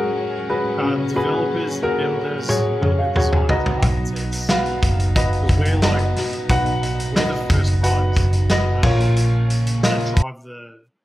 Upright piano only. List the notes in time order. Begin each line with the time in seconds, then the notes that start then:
Already playing: C#3 F#4 G#4 A#4 C#5 G#5
0.50 F#4 G#4 B4
0.82 C#3
1.16 F#4 G#4 B4
1.83 F#4 G#4 A#4
2.49 F#4 G#4 C#5
2.82 C#5
2.99 F5
3.16 F#4 G#4 C#5 F#5
3.33 G#5
3.50 B2 F#4 B4 D#5 A#5
4.49 F#4 B4 F5
5.16 F#4 B4 D#5
5.83 F#4 B4 D#5
6.16 B2
6.50 F#4 B4 F#5
7.17 F#4 B4 D#5
7.83 F#4 B4 F#5
8.50 F#4 B4 D#5
8.83 A#2 F4 A#4 C#5
9.84 F4 A#4 D#5